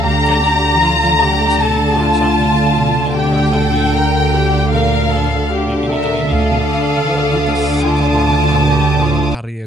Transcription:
X:1
M:4/4
L:1/8
Q:1/4=77
K:Gdor
V:1 name="Violin section"
z8 | z8 | [d'_e']8 |]
V:2 name="Violin section"
b4 a4 | g4 f2 z e | f4 a4 |]
V:3 name="Violin section"
G2 F G A F3 | G A B G B A G B | A4 F2 G F |]
V:4 name="Cello section" clef=bass
D,8- | D,8 | D,8 |]
V:5 name="Double bass section" clef=bass
D,,2 z6 | z8 | D,,2 z6 |]
V:6 name="Synth drone" clef=bass
D,,8- | D,,8 | D,,8 |]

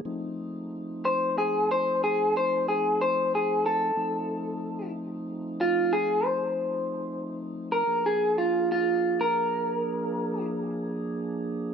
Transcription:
X:1
M:12/8
L:1/16
Q:3/8=61
K:Fmix
V:1 name="Clean electric guitar"
z6 c2 _A2 c2 A2 c2 A2 c2 A2 =A2- | A6 z4 F2 _A2 c8- c B- | B _A2 F2 F3 B8 z8 |]
V:2 name="Tonewheel organ"
[F,A,CE]24 | [F,A,CE]24 | [F,B,D_A]24 |]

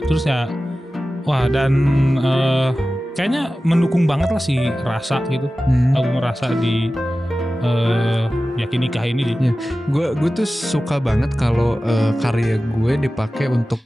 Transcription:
X:1
M:3/4
L:1/16
Q:"Swing" 1/4=131
K:F
V:1 name="Hollow-body jazz guitar"
B8 z4 | G3 F E3 F G4 | B8 G4 | e3 d c4 A4 |
f3 e d4 E4 | c3 B3 A2 G4 | F8 z2 F E | [K:Fm] F6 A2 B4 |
A4 F3 E D2 A F | G8 c4 |]
V:2 name="Hollow-body jazz guitar"
z4 [F,G,B,D]2 z2 [F,G,B,D]2 z2 | z4 [E,G,B,C]2 z2 [E,G,B,C]2 z2 | z4 [E,G,B,C]2 z2 [E,G,B,C]2 z2 | z4 [F,G,A,E]2 z2 [F,G,A,E]2 z2 |
z4 [F,G,A,E]2 z2 [F,G,A,E]2 z2 | z4 [F,A,CE]2 z2 [F,A,CE]2 z2 | z4 [F,A,CE]2 z2 [F,A,CE]2 z2 | [K:Fm] z4 [F,A,CE]2 z2 [F,A,CE]2 z2 |
z4 [A,B,DF]2 z2 [A,B,DF]2 z2 | z4 [B,DEG]2 z2 [B,DEG]2 z2 |]
V:3 name="Upright bass" clef=bass
D,,2 z8 z2 | C,,8 z4 | G,,2 z8 z2 | F,,8 z4 |
C,,2 z8 z2 | F,,8 z4 | C,,2 z8 z2 | [K:Fm] F,,8 z4 |
D,,8 z4 | E,,8 z4 |]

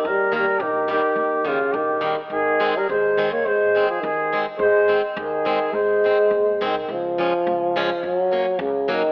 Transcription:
X:1
M:2/4
L:1/16
Q:1/4=105
K:Ab
V:1 name="Trumpet"
B2 B2 G2 G2- | G2 F2 G3 z | A3 B c3 d | c3 A A3 z |
c3 z A4 | c6 z2 | [K:Db] z8 | z8 |]
V:2 name="Steel-string acoustic guitar" clef=bass
z2 [E,G,B,]2 z2 [E,G,B,]2 | z2 [E,G,B,]2 z2 [E,G,B,]2 | z2 [E,A,C]2 z2 [E,A,C]2 | z2 [E,A,C]2 z2 [E,A,C]2 |
z2 [E,A,C]2 z2 [E,A,C]2 | z2 [E,A,C]2 z2 [E,A,C]2 | [K:Db] z2 [F,A,D]2 z2 [F,A,D]2 | z2 [G,B,D]2 z2 [G,B,D]2 |]
V:3 name="Euphonium" clef=bass
G,2 G,2 E,2 E,2- | E,2 D,2 E,3 z | E,3 G, A,3 B, | A,3 F, E,3 z |
A,3 z E,4 | A,6 E,2 | [K:Db] F,8 | G,4 D,2 E,2 |]
V:4 name="Upright bass" clef=bass
E,,4 B,,,4 | E,,4 B,,,4 | A,,,4 E,,4 | A,,,4 E,,4 |
A,,,4 E,,4 | A,,,4 B,,,2 C,,2 | [K:Db] D,,4 D,,4 | G,,4 D,,4 |]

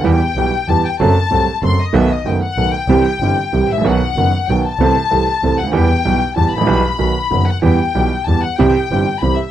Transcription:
X:1
M:3/4
L:1/16
Q:1/4=190
K:Em
V:1 name="Violin section"
g8 a2 g2 | a8 c'2 ^d2 | e2 ^d2 g2 f4 g2- | g8- g2 e2 |
f8 g2 a2- | a8- a2 f2 | g8 a2 b2- | b8- b2 f2 |
g8 a2 f2 | g8 b2 e2 |]
V:2 name="Upright piano" clef=bass
[E,,E,G,B,G]2 z2 [B,,,B,,E,G,B,G]2 z2 [E,,E,G,B,G]2 z2 | [F,,F,A,CA]2 z2 [C,,C,F,A,CA]2 z2 [F,,F,A,CA]2 z2 | [B,,,B,,^D,A,B,F]2 z2 [F,,,F,,D,A,B,F]2 z2 [B,,,B,,D,A,B,F]2 z2 | [C,,C,E,G,CG]2 z2 [G,,,G,,E,G,CG]2 z2 [C,,C,E,G,CG]2 z/2 ^G,,,/2 A,,,/2 ^A,,,/2 |
[B,,,B,,^D,F,B,F]2 z2 [F,,,F,,D,F,B,F]2 z2 [B,,,B,,D,F,B,F]2 z2 | [C,,C,E,A,CA]2 z2 [C,,C,E,A,CA]2 z2 [C,,C,E,A,CA]2 z/2 ^C,,/2 D,,/2 ^D,,/2 | [E,,E,G,B,G]2 z2 [B,,,B,,E,G,B,G]2 z2 [E,,E,G,B,G]2 z/2 ^G,,,/2 A,,,/2 ^A,,,/2 | [B,,,B,,E,G,B,G]2 z2 [B,,,B,,^D,F,B,F]2 z2 [F,,,F,,D,F,B,F]2 z2 |
[E,,E,G,B,G]2 z2 [B,,,B,,E,G,B,G]2 z2 [E,,E,G,B,G]2 z2 | [C,,C,E,G,CG]2 z2 [G,,,G,,E,G,CG]2 z2 [C,,C,E,G,CG]2 z2 |]
V:3 name="Double bass" clef=bass
E,,2 z2 B,,,2 z2 E,,2 z2 | F,,,2 z2 C,,2 z2 F,,,2 z2 | B,,,2 z2 F,,,2 z2 B,,,2 z2 | C,,2 z2 G,,,2 z2 C,,2 A,,,2 |
B,,,2 z2 F,,,2 z2 B,,,2 z2 | C,,2 z2 C,,2 z2 C,,2 D,,2 | E,,2 z2 B,,,2 z2 E,,2 A,,,2 | B,,,2 z2 B,,,2 z2 F,,,2 z2 |
E,,2 z2 B,,,2 z2 E,,2 z2 | C,,2 z2 G,,,2 z2 C,,2 z2 |]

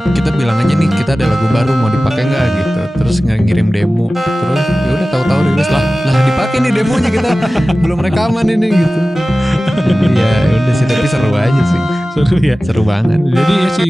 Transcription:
X:1
M:4/4
L:1/16
Q:1/4=104
K:Cdor
V:1 name="Tenor saxophone"
B,3 C3 B,2 C3 C3 E2- | E6 z6 C3 E- | E3 F3 E4 C4 B, A,- | A,6- A, z4 z E3 C- |
C3 E3 C2 E3 E3 F2- | F6 z6 C3 B, |]
V:2 name="Clean electric guitar" clef=bass
F,2 G,2 F, F,2 G, E,2 D,2 C, D,2 D, | z2 F,2 E, F,2 G, F,2 E,2 F, F,2 E, | F,2 G,2 F, F,2 G, E,2 D,2 C, z2 D, | z2 F,2 E, F,2 G, F,2 E,2 F, z2 E, |
z2 G,2 F, F,2 G, E,2 D,2 C, D,2 D, | F,2 F,2 E, F,2 G, F,2 E,2 F, F,2 E, |]
V:3 name="Fingered electric bass" clef=bass
C,,2 z2 G,,3 C,,2 z C,2 z C,3 | F,,2 z2 C,,3 F,,2 z F,2 z F,3 | C,,2 z2 G,,3 C,,2 z C,2 z C,3 | F,,2 z2 C,,3 F,,2 z F,2 z F,3 |
C,,2 z2 G,,3 C,,2 z C,2 z C,3 | F,,2 z2 C,,3 F,,2 z F,2 z F,3 |]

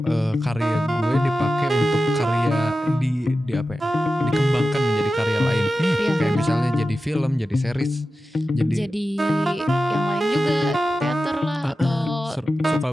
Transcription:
X:1
M:4/4
L:1/16
Q:"Swing 16ths" 1/4=112
K:Fdor
V:1 name="Tenor saxophone"
z4 E2 F E F4 A4 | F2 E4 z6 F4 | A3 A3 B4- B B3 A F- | F3 z12 z |
z4 E2 F E F4 A4 | F2 E4 z8 E2 |]
V:2 name="Clean electric guitar" clef=bass
E,2 D,2 z E,2 z C,2 D,2 z E, E, D, | z2 D,2 z E,2 z C,2 D,2 z E, E, D, | E,2 D,2 z4 C,2 z3 E, E, D, | E,2 D,2 z E,2 z C,2 D,2 z2 E, D, |
E,2 z3 E,2 z C,2 D,2 z E, E, D, | z2 D,2 z E,2 z C,2 D,2 z E, E, D, |]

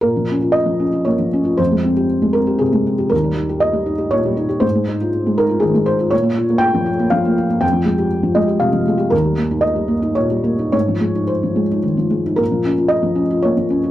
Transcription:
X:1
M:3/4
L:1/16
Q:1/4=118
K:Bbdor
V:1 name="Felt piano"
B4 e4 d4 | c6 B2 A4 | B4 e4 d4 | c6 B2 A2 c2 |
d4 g4 f4 | g6 e2 f2 z2 | B4 e4 d4 | d4 c4 z4 |
B4 e4 d4 |]
V:2 name="Felt piano"
B,, F, D F2 F, D F B, F, D F | F,, A, C G2 A, C G C, A, C G | E,, G, E G2 G, E G B,, G, E G | A,, A, E F2 A, E F E, A, E F |
B,, B, F B,2 F, F B, F, B, F B, | F,, F, A, G2 F, A, G C, F, A, G | E,, G, B, E2 G, B, E B,, G, B, E | A,, F, A, E2 F, A, E E, F, A, E |
B,, F, D F2 F, D F B, F, D F |]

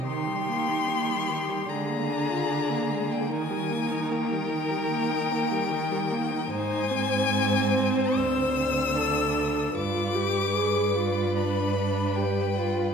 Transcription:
X:1
M:4/4
L:1/16
Q:1/4=74
K:Eb
V:1 name="Violin"
c'8 b6- b g | a4 g12 | a8 =e'8 | d'8 =b4 g4 |]
V:2 name="Violin"
G8 A8 | B16 | c4 c8 =A4 | =B16 |]
V:3 name="Viola"
E, G, B, E B, G, E, G, A, B, D F D B, A, B, | E, G, B, E B, G, E, G, B, E B, G, E, G, B, E | E2 C8- C2 D4 | F2 G2 A2 F2 D2 D2 G2 F2 |]
V:4 name="Cello" clef=bass
E,8 D,8 | E,16 | A,,8 D,,8 | G,,16 |]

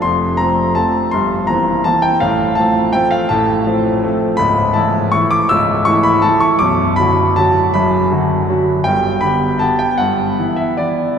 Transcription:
X:1
M:3/4
L:1/8
Q:1/4=163
K:F
V:1 name="Grand piano"
c'2 b2 a2 | c'2 b2 a g | f2 a2 g f | a6 |
[K:Bm] b2 a2 c' d' | e'2 c' b a c' | d'2 b2 a2 | b4- b z |
g2 b2 a g | f3 e d2 |]
V:2 name="Grand piano" clef=bass
[F,,,F,,]2 [F,A,C]2 [F,A,C]2 | [G,,,G,,]2 [E,B,C]2 [E,B,C]2 | [A,,,A,,]2 [F,A,C]2 [F,A,C]2 | [A,,,A,,]2 [F,A,C]2 [F,A,C]2 |
[K:Bm] [C,,,C,,]2 [E,A,E]2 [E,A,E]2 | [C,,,C,,]2 [E,A,E]2 [E,A,E]2 | [B,,,,B,,,]2 [D,F,F]2 [D,F,F]2 | [F,,,F,,]2 [D,F,F]2 [D,F,F]2 |
[G,,,G,,]2 [D,B,G]2 [D,B,G]2 | [G,,,G,,]2 [E,B,E]2 [E,B,E]2 |]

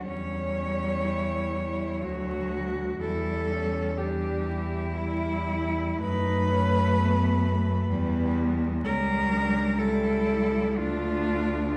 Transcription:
X:1
M:3/4
L:1/8
Q:1/4=62
K:Edor
V:1 name="Cello"
c4- c z | A2 G2 E2 | B4- B z | [K:Aphr] B2 A2 F2 |]
V:2 name="Cello"
C2 E E F2 | E C D E3 | _E C B, A, B,2 | [K:Aphr] ^C D E2 D2 |]
V:3 name="Cello" clef=bass
G,4 F,2 | G,2 G,2 G,2 | A,4 G,2 | [K:Aphr] G,2 G,2 A,2 |]
V:4 name="Cello" clef=bass
E,,4 D,,2 | E,,6 | F,,4 E,,2 | [K:Aphr] ^C,,4 D,,2 |]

